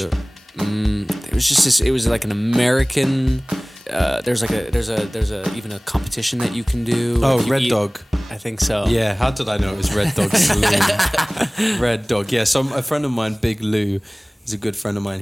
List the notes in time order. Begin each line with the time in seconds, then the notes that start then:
0.12 kick, snare, ride, tambourine
0.36 ride, tambourine
0.49 ride
0.59 snare, clap, ride, tambourine
0.85 kick, ride, tambourine
1.09 snare, ride, tambourine
1.33 kick, ride, tambourine
1.57 snare, clap, ride, tambourine
1.82 kick, ride, tambourine
2.06 kick, snare, ride
2.30 ride
2.54 snare, clap, ride, tambourine
2.79 kick, ride, tambourine
3.03 snare, ride, tambourine
3.27 kick, ride, tambourine
3.50 snare, clap, ride, tambourine
3.76 ride, tambourine
4.00 kick, snare, ride
4.24 ride
4.47 snare, clap, ride, tambourine
4.73 kick, ride, tambourine
4.97 snare, ride, tambourine
5.21 kick, ride, tambourine
5.45 snare, clap, ride, tambourine
5.70 ride, tambourine
5.94 kick, snare, ride, tambourine
6.07 ride
6.18 ride, tambourine
6.32 ride
6.41 snare, clap, ride, tambourine
6.68 kick, ride, tambourine
6.91 snare, ride, tambourine
7.15 kick, ride, tambourine
7.29 snare
7.39 snare, clap, ride, tambourine
7.64 ride, tambourine
8.13 kick, snare, crash
8.62 kick, snare
8.86 kick, snare
9.23 kick, snare
9.59 kick, snare, crash
9.84 kick, snare, closed hi-hat, tambourine
9.96 closed hi-hat
10.08 closed hi-hat
10.21 closed hi-hat
10.31 snare, clap, closed hi-hat, tambourine
10.57 kick, closed hi-hat, tambourine
10.81 snare, closed hi-hat, tambourine
11.05 kick, closed hi-hat, tambourine
11.28 snare, clap, closed hi-hat, tambourine
11.55 closed hi-hat, tambourine
11.79 kick, snare, closed hi-hat, tambourine
11.91 closed hi-hat
12.04 closed hi-hat, tambourine
12.16 closed hi-hat
12.27 snare, clap, closed hi-hat, tambourine
12.53 kick, closed hi-hat, tambourine
12.77 snare, closed hi-hat, tambourine
13.01 kick, closed hi-hat, tambourine
13.15 snare
13.24 clap, tambourine
13.40 snare
13.50 snare, tambourine
13.64 snare